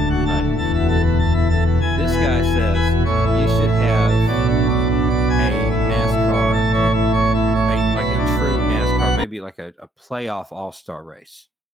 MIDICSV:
0, 0, Header, 1, 2, 480
1, 0, Start_track
1, 0, Key_signature, 3, "major"
1, 0, Tempo, 624350
1, 439, Time_signature, 4, 2, 24, 8
1, 2360, Tempo, 610998
1, 7207, End_track
2, 0, Start_track
2, 0, Title_t, "Pipe organ"
2, 0, Program_c, 0, 19
2, 0, Note_on_c, 0, 26, 67
2, 0, Note_on_c, 0, 38, 68
2, 75, Note_on_c, 0, 66, 45
2, 184, Note_off_c, 0, 66, 0
2, 196, Note_on_c, 0, 81, 54
2, 198, Note_on_c, 0, 69, 51
2, 299, Note_off_c, 0, 81, 0
2, 300, Note_off_c, 0, 69, 0
2, 320, Note_on_c, 0, 45, 53
2, 401, Note_off_c, 0, 26, 0
2, 404, Note_off_c, 0, 38, 0
2, 421, Note_off_c, 0, 45, 0
2, 442, Note_on_c, 0, 40, 60
2, 444, Note_on_c, 0, 81, 74
2, 445, Note_on_c, 0, 28, 56
2, 549, Note_off_c, 0, 81, 0
2, 562, Note_on_c, 0, 64, 51
2, 602, Note_on_c, 0, 47, 46
2, 668, Note_off_c, 0, 64, 0
2, 678, Note_on_c, 0, 69, 54
2, 679, Note_on_c, 0, 81, 55
2, 744, Note_off_c, 0, 47, 0
2, 780, Note_off_c, 0, 69, 0
2, 781, Note_off_c, 0, 81, 0
2, 798, Note_on_c, 0, 47, 55
2, 905, Note_off_c, 0, 47, 0
2, 914, Note_on_c, 0, 81, 52
2, 1023, Note_off_c, 0, 81, 0
2, 1024, Note_on_c, 0, 64, 47
2, 1137, Note_off_c, 0, 64, 0
2, 1150, Note_on_c, 0, 81, 49
2, 1151, Note_on_c, 0, 69, 46
2, 1255, Note_off_c, 0, 81, 0
2, 1256, Note_off_c, 0, 69, 0
2, 1275, Note_on_c, 0, 47, 54
2, 1371, Note_off_c, 0, 40, 0
2, 1372, Note_off_c, 0, 28, 0
2, 1378, Note_off_c, 0, 47, 0
2, 1395, Note_on_c, 0, 40, 57
2, 1395, Note_on_c, 0, 80, 64
2, 1397, Note_on_c, 0, 28, 58
2, 1503, Note_off_c, 0, 80, 0
2, 1514, Note_on_c, 0, 64, 47
2, 1555, Note_on_c, 0, 47, 43
2, 1623, Note_off_c, 0, 64, 0
2, 1627, Note_on_c, 0, 71, 50
2, 1631, Note_on_c, 0, 80, 54
2, 1699, Note_off_c, 0, 47, 0
2, 1734, Note_off_c, 0, 71, 0
2, 1736, Note_off_c, 0, 80, 0
2, 1749, Note_on_c, 0, 47, 48
2, 1860, Note_off_c, 0, 47, 0
2, 1869, Note_on_c, 0, 80, 60
2, 1980, Note_off_c, 0, 80, 0
2, 1985, Note_on_c, 0, 64, 44
2, 2099, Note_off_c, 0, 64, 0
2, 2104, Note_on_c, 0, 80, 54
2, 2106, Note_on_c, 0, 71, 48
2, 2213, Note_off_c, 0, 80, 0
2, 2214, Note_off_c, 0, 71, 0
2, 2227, Note_on_c, 0, 47, 55
2, 2329, Note_off_c, 0, 40, 0
2, 2330, Note_off_c, 0, 28, 0
2, 2334, Note_off_c, 0, 47, 0
2, 2347, Note_on_c, 0, 45, 76
2, 2348, Note_on_c, 0, 33, 75
2, 2349, Note_on_c, 0, 73, 63
2, 2498, Note_off_c, 0, 73, 0
2, 2503, Note_on_c, 0, 64, 62
2, 2654, Note_off_c, 0, 64, 0
2, 2669, Note_on_c, 0, 73, 64
2, 2818, Note_off_c, 0, 73, 0
2, 2829, Note_on_c, 0, 64, 56
2, 2978, Note_off_c, 0, 64, 0
2, 2984, Note_on_c, 0, 73, 60
2, 3135, Note_off_c, 0, 73, 0
2, 3153, Note_on_c, 0, 81, 74
2, 3288, Note_off_c, 0, 45, 0
2, 3289, Note_off_c, 0, 33, 0
2, 3294, Note_off_c, 0, 81, 0
2, 3304, Note_on_c, 0, 35, 73
2, 3304, Note_on_c, 0, 47, 68
2, 3305, Note_on_c, 0, 74, 63
2, 3457, Note_off_c, 0, 74, 0
2, 3468, Note_on_c, 0, 62, 57
2, 3618, Note_off_c, 0, 62, 0
2, 3634, Note_on_c, 0, 74, 61
2, 3781, Note_off_c, 0, 74, 0
2, 3795, Note_on_c, 0, 62, 58
2, 3941, Note_off_c, 0, 62, 0
2, 3952, Note_on_c, 0, 74, 52
2, 4098, Note_off_c, 0, 74, 0
2, 4108, Note_on_c, 0, 80, 78
2, 4242, Note_off_c, 0, 35, 0
2, 4243, Note_off_c, 0, 47, 0
2, 4250, Note_off_c, 0, 80, 0
2, 4264, Note_on_c, 0, 33, 75
2, 4266, Note_on_c, 0, 45, 65
2, 4269, Note_on_c, 0, 73, 63
2, 4418, Note_off_c, 0, 73, 0
2, 4428, Note_on_c, 0, 64, 57
2, 4578, Note_off_c, 0, 64, 0
2, 4588, Note_on_c, 0, 73, 66
2, 4738, Note_off_c, 0, 73, 0
2, 4752, Note_on_c, 0, 64, 64
2, 4901, Note_off_c, 0, 64, 0
2, 4919, Note_on_c, 0, 73, 58
2, 5065, Note_off_c, 0, 73, 0
2, 5076, Note_on_c, 0, 81, 75
2, 5224, Note_off_c, 0, 81, 0
2, 5234, Note_on_c, 0, 52, 62
2, 5238, Note_on_c, 0, 73, 63
2, 5347, Note_off_c, 0, 52, 0
2, 5385, Note_off_c, 0, 73, 0
2, 5392, Note_on_c, 0, 64, 65
2, 5541, Note_off_c, 0, 64, 0
2, 5553, Note_on_c, 0, 73, 64
2, 5701, Note_off_c, 0, 73, 0
2, 5716, Note_on_c, 0, 64, 64
2, 5863, Note_off_c, 0, 64, 0
2, 5879, Note_on_c, 0, 73, 60
2, 6024, Note_off_c, 0, 73, 0
2, 6046, Note_on_c, 0, 81, 68
2, 6165, Note_off_c, 0, 33, 0
2, 6166, Note_off_c, 0, 45, 0
2, 6181, Note_off_c, 0, 81, 0
2, 6200, Note_on_c, 0, 47, 68
2, 6203, Note_on_c, 0, 35, 73
2, 6204, Note_on_c, 0, 71, 72
2, 6347, Note_off_c, 0, 71, 0
2, 6373, Note_on_c, 0, 62, 60
2, 6511, Note_off_c, 0, 62, 0
2, 6526, Note_on_c, 0, 71, 64
2, 6667, Note_off_c, 0, 71, 0
2, 6692, Note_on_c, 0, 62, 66
2, 6829, Note_off_c, 0, 62, 0
2, 6849, Note_on_c, 0, 71, 58
2, 6988, Note_off_c, 0, 71, 0
2, 7005, Note_on_c, 0, 78, 84
2, 7128, Note_off_c, 0, 47, 0
2, 7130, Note_off_c, 0, 35, 0
2, 7138, Note_off_c, 0, 78, 0
2, 7159, Note_on_c, 0, 37, 72
2, 7162, Note_on_c, 0, 49, 85
2, 7164, Note_on_c, 0, 70, 71
2, 7207, Note_off_c, 0, 37, 0
2, 7207, Note_off_c, 0, 49, 0
2, 7207, Note_off_c, 0, 70, 0
2, 7207, End_track
0, 0, End_of_file